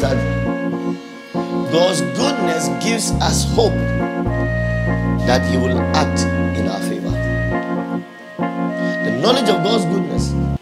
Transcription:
X:1
M:4/4
L:1/16
Q:"Swing 16ths" 1/4=68
K:Bbm
V:1 name="Flute"
d3 z4 d3 f3 z3 | d3 e4 e3 d4- d z | e3 z4 e3 f3 z3 |]
V:2 name="Tine electric piano"
z2 [F,B,DF] [F,B,DF] z2 [F,B,DF]4 [F,B,DF]6- | [F,B,DF]2 [F,B,DF] [F,B,DF] z2 [F,B,DF]4 [F,B,DF]6- | [F,B,DF]2 [F,B,DF] [F,B,DF] z2 [F,B,DF]4 [F,B,DF]6 |]
V:3 name="Fingered electric bass" clef=bass
B,,,2 z12 D,,2 | B,,,2 z B,,,4- B,,, F,,6 z2 | B,,,2 z12 D,,2 |]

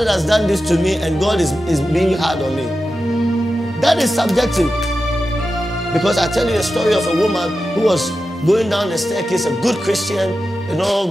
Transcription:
X:1
M:3/4
L:1/8
Q:1/4=83
K:Eblyd
V:1 name="Violin section"
e3 g f2 | e2 B2 b2 | [K:Bb] d'3 f'3 | e'3 d' c' z |
b3 d' b2 |]
V:2 name="Viola section"
E3 G F2 | E2 B,2 B2 | [K:Bb] d3 f3 | e3 d c z |
B3 d B2 |]
V:3 name="Violin section"
E3 G F2 | E2 B,2 B2 | [K:Bb] d3 f3 | e3 d c z |
B3 d B2 |]
V:4 name="Cello section"
E,3 G, F,2 | E,2 B,,2 B,2 | [K:Bb] D3 F3 | E3 D C z |
B,3 D B,2 |]
V:5 name="Double bass section" clef=bass
E,,6 | G,,6 | [K:Bb] B,,,6 | F,,6 |
G,,6 |]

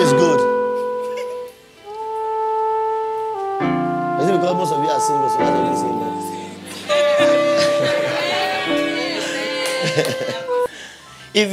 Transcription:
X:1
M:4/4
L:1/8
Q:"Swing" 1/4=67
K:Ador
V:1 name="Flugelhorn"
B3 z A3 G | =F2 A4 z d- | d3 z c3 B |]
V:2 name="Hollow-body jazz guitar"
[A,CGB]8 | [D,=F,C]4 [G,,F,B,D]4 | [C,E,D]3 [E,D]4- [E,D] |]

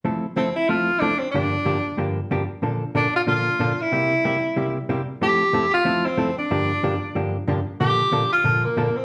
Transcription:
X:1
M:4/4
L:1/8
Q:"Swing" 1/4=186
K:F
V:1 name="Tenor saxophone"
z2 C E F2 D C | D6 z2 | z2 D F F3 E- | E6 z2 |
G3 F2 C2 D- | D4- D z3 | G3 F2 B,2 C |]
V:2 name="Hollow-body jazz guitar"
[F,A,CEA] z [F,A,CEA] z [F,A,CEA] z [F,A,CEA] z | [G,,D,F,B,DG] z [G,,D,F,B,DG] z [G,,D,F,B,DG] z [G,,D,F,B,DG] z | [B,,D,F,B,DA] z [B,,D,F,B,DA] z [B,,D,F,B,DA] z [B,,D,F,B,DA] z | [C,G,B,EG] z [C,G,B,EG] z [C,G,B,EG] z [C,G,B,EG] z |
[F,A,CEA] z [F,A,CEA] z [F,A,CEA] z [F,A,CEA] z | [G,,D,F,B,DG] z [G,,D,F,B,DG] z [G,,D,F,B,DG] z [G,,D,F,B,DG] z | [B,,D,F,B,DA] z [B,,D,F,B,DA] z [B,,D,F,B,DA] z [B,,D,F,B,DA] z |]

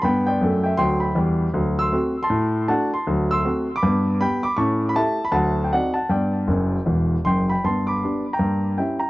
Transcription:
X:1
M:4/4
L:1/16
Q:"Swing" 1/4=158
K:G
V:1 name="Grand piano"
[gb]2 [dg]4 [eg]2 [gc']2 [gb]2 z4 | z2 [c'e']4- [c'e'] [ac']4- [ac'] [fa]2 [ac']2 | z2 [c'e']4- [c'e'] [bd']4- [bd'] [gb]2 [bd']2 | [a^c']3 b [ea]3 b [fa]3 g [df]2 [fa]2 |
[dg]12 [gc']2 [gb]2 | [ac']2 [bd']4- [bd'] [g_b]4- [gb] [eg]2 [gb]2 |]
V:2 name="Grand piano"
[G,,B,]4 [F,,A,]4 [D,,F,]4 [E,,G,]4 | [D,,F,]4 [A,CF]4 A,,4 [A,DF]4 | [D,,F,]4 [A,CF]4 [G,,B,]4 [B,G]4 | [A,,^C]4 [A,EG]4 [D,,F,]4 [=C_EF]4 |
[G,,B,]4 [F,,,F,,]4 [E,,,E,,]4 [F,,,F,,]4 | [G,,B,]4 [B,DG]4 [G,,_B,]4 [_DEG]4 |]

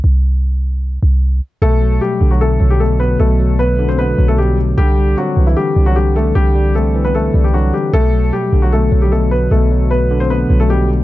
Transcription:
X:1
M:4/4
L:1/16
Q:1/4=152
K:Bphr
V:1 name="Grand piano"
z16 | [A,A]4 [G,G]3 [F,F] [A,A]3 [G,G] [A,A]2 [B,B]2 | [A,A]4 [B,B]3 [Cc] [B,B]3 [A,A] [G,G]2 z2 | [G,G]4 [F,F]3 [E,E] [G,G]3 [F,F] [G,G]2 [A,A]2 |
[G,G]4 [A,A]3 [B,B] [A,A]3 [G,G] [F,F]2 [G,G]2 | [A,A]4 [G,G]3 [F,F] [A,A]3 [G,G] [A,A]2 [B,B]2 | [A,A]4 [B,B]3 [Cc] [B,B]3 [A,A] [G,G]2 z2 |]
V:2 name="Tine electric piano" clef=bass
z16 | B,,2 F,2 A,2 D,2 B,,2 F,2 B,,4 | B,,2 F,2 A,2 D,2 B,,2 F,2 B,,4 | D,2 G,2 C2 E,2 D,2 G,2 D,4 |
D,2 G,2 C2 E,2 D,2 G,2 D,4 | B,,2 F,2 A,2 D,2 B,,2 F,2 B,,4 | B,,2 F,2 A,2 D,2 B,,2 F,2 B,,4 |]
V:3 name="808-style bass" clef=bass
C,,8- C,,2 C,,4 z2 | B,,,4 z2 B,,,4 B,,,6 | B,,,8- B,,,2 B,,,6 | C,,4 z2 C,,2 z2 C,,6 |
C,,8- C,,2 C,,4 z2 | B,,,4 z2 B,,,4 B,,,6 | B,,,8- B,,,2 B,,,6 |]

